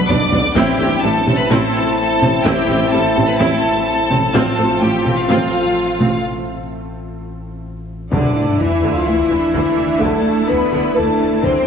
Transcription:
Already playing: sub bass B1, synth drone F#3 B3 D4 B4, french horn section B3 D4
0.09 tuba B1, double bass section B1, cello section B2, viola section B3 D4, violin section D5 D6, taiko low-mid
0.32 double bass section B1, tuba B1, cello section B2, viola section B3 D4, synth arpeggio sound D4, taiko low
0.54 sub bass A1, tuba A1, double bass section A1, cello section A2, synth drone A3 C4 E4 A4, synth arpeggio sound A3, french horn section C4 E4, viola section C4 E4, violin section G4 G5, taiko
0.79 double bass section A1, tuba A1, cello section A2, viola section A3 C4, synth arpeggio sound G4
1.02 tuba A1, double bass section A1, cello section A2, viola section G3 A3, synth arpeggio sound C4, violin section A4 A5
1.26 double bass section A1, tuba A1, cello section A2, viola section A3 C4, synth arpeggio sound G4, taiko mid
1.38 violin section B4 B5
1.49 double bass section A1, tuba A1, cello section A2, synth arpeggio sound A3, viola section C4 E4, violin section A4 A5, taiko
1.97 violin section A4 A5
2.21 tuba A1, double bass section A1, cello section A2, viola section A3 C4, synth arpeggio sound C4, taiko mid
2.44 double bass section A1, tuba A1, cello section A2, synth arpeggio sound A3, viola section C4 E4, violin section G4 G5, taiko
2.68 tuba A1, double bass section A1, cello section A2, viola section A3 C4, synth arpeggio sound G4
2.92 double bass section A1, tuba A1, cello section A2, viola section G3 A3, synth arpeggio sound C4, violin section A4 A5
3.16 tuba A1, double bass section A1, cello section A2, viola section A3 C4, synth arpeggio sound G4, taiko mid
3.28 violin section B4 B5
3.39 tuba A1, double bass section A1, cello section A2, synth arpeggio sound A3, viola section C4 E4, violin section A4 A5, taiko
3.86 violin section A4 A5
4.10 tuba A1, double bass section A1, cello section A2, viola section A3 C4, synth arpeggio sound C4, taiko mid
4.32 sub bass A1, tuba A1, double bass section A1, cello section A2, synth arpeggio sound F3, synth drone A3 C4 F4 A4, french horn section C4 F4, viola section C4 F4, violin section A4 A5, taiko
4.57 tuba A1, double bass section A1, cello section A2, viola section A3 C4, synth arpeggio sound F4
4.81 double bass section A1, tuba A1, cello section A2, viola section F3 A3, synth arpeggio sound A3, violin section G4 G5
5.05 double bass section A1, tuba A1, cello section A2, viola section A3 C4, synth arpeggio sound F4, taiko mid
5.17 violin section F4 F5
5.28 double bass section A1, tuba A1, cello section A2, synth arpeggio sound F3, viola section C4 F4, violin section F4 F5, taiko
5.99 double bass section A1, tuba A1, cello section A2, viola section A3 C4, synth arpeggio sound A3, taiko mid
8.12 sub bass D1, double bass section D2, cello section D3, synth arpeggio sound D3, viola section D3 E4, synth drone A3 D4 E4 A4, french horn section D4, violin section D5, taiko, sub drop
8.36 double bass section D2, viola section A3, synth arpeggio sound E4
8.59 double bass section D2, cello section E3, viola section E3, synth arpeggio sound D4, french horn section E4, violin section E5
8.83 double bass section D2, synth arpeggio sound D3, viola section D3
8.94 cello section F3, french horn section F4, violin section F5
9.06 double bass section D2, cello section E3, viola section A3, synth arpeggio sound E4, french horn section E4, violin section E5
9.30 double bass section D2, viola section E3, synth arpeggio sound D4
9.54 double bass section D2, viola section D3, synth arpeggio sound D3, cello section E3, french horn section E4, violin section E5, taiko
9.76 double bass section D2, viola section A3, synth arpeggio sound E4
10.00 double bass section D2, viola section D3, synth arpeggio sound D3, cello section A3, french horn section A4, violin section A5, taiko
10.24 double bass section D2, viola section A3, synth arpeggio sound E4
10.48 double bass section D2, viola section E3, cello section B3, synth arpeggio sound D4, french horn section B4, violin section B5
10.72 double bass section D2, synth arpeggio sound D3, viola section D3
10.95 double bass section D2, cello section A3, viola section A3, synth arpeggio sound E4, french horn section A4, violin section A5
11.19 double bass section D2, viola section E3, synth arpeggio sound D4
11.43 double bass section D2, synth arpeggio sound D3, viola section D3, cello section C4, french horn section C5, violin section C6, taiko

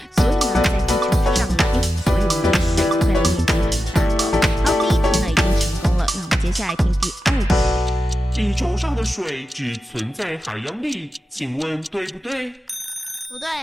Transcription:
0.18 fm bass B1, grand piano B3 F#4 A4 B4 D5, kick, tambourine, shaker
0.32 shaker
0.41 open hi-hat, tambourine, high woodblock, shaker
0.55 fm bass B1, grand piano B3 F#4 A4 B4 D5, shaker
0.64 fm bass B1, kick, snare, clap, tambourine, shaker
0.79 shaker
0.88 grand piano B3 F#4 A4 B4 D5, open hi-hat, tambourine, shaker
1.02 high woodblock, shaker
1.12 kick, tambourine, shaker
1.26 grand piano B3 F#4 A4 B4 C#5, shaker
1.36 fm bass B1, open hi-hat, tambourine, shaker
1.49 fm bass B1, shaker
1.59 grand piano F#4 A4 B4 D5, kick, snare, clap, open hi-hat, shaker
1.73 fm bass E2, shaker
1.83 open hi-hat, tambourine, shaker
1.97 shaker
2.06 fm bass E2, grand piano E3 E4 G4 B4 D5, kick, tambourine, shaker
2.21 shaker
2.30 open hi-hat, tambourine, high woodblock, shaker
2.44 fm bass E2, grand piano E3 E4 G4 B4 D5, snare, shaker
2.54 fm bass E2, kick, snare, clap, tambourine, shaker
2.68 shaker
2.77 grand piano E3 E4 G4 B4 D5, open hi-hat, tambourine, shaker
2.91 high woodblock, shaker
3.01 kick, tambourine, shaker
3.15 grand piano E3 E4 G4 B4 C#5, snare, shaker
3.25 fm bass E2, snare, open hi-hat, tambourine, high woodblock, shaker
3.38 fm bass E2, shaker
3.48 grand piano A3 E4 G4 B4 D5, kick, snare, clap, tambourine, shaker
3.62 fm bass A1, shaker
3.72 open hi-hat, tambourine, shaker
3.85 snare, shaker
3.96 fm bass A1, grand piano A3 E4 G4 A4 D5, kick, tambourine, shaker
4.10 shaker
4.19 open hi-hat, tambourine, high woodblock, shaker
4.33 fm bass A1, grand piano A3 E4 G4 A4 D5, shaker
4.42 fm bass A1, kick, snare, clap, tambourine, shaker
4.57 shaker
4.66 grand piano A3 E4 G4 A4 D5, open hi-hat, tambourine, shaker
4.80 high woodblock, shaker
4.90 kick, tambourine, shaker
5.04 grand piano A3 E4 G4 A4 C#5, shaker
5.14 fm bass A1, open hi-hat, tambourine, shaker
5.27 fm bass A1, shaker
5.37 grand piano E4 G4 A4 D5, kick, snare, clap, open hi-hat, shaker
5.51 fm bass G1, shaker
5.61 open hi-hat, tambourine, shaker
5.75 shaker
5.85 kick, shaker
5.99 shaker
6.08 open hi-hat, high woodblock, shaker
6.22 shaker
6.32 kick, clap, shaker
6.46 shaker
6.55 open hi-hat, shaker
6.69 high woodblock, shaker
6.79 kick, shaker
6.93 shaker
7.03 open hi-hat, high woodblock, shaker
7.17 shaker
7.26 kick, clap, shaker
7.40 shaker
7.50 fm bass B1, grand piano F#4 A4 B4 D5, kick, crash

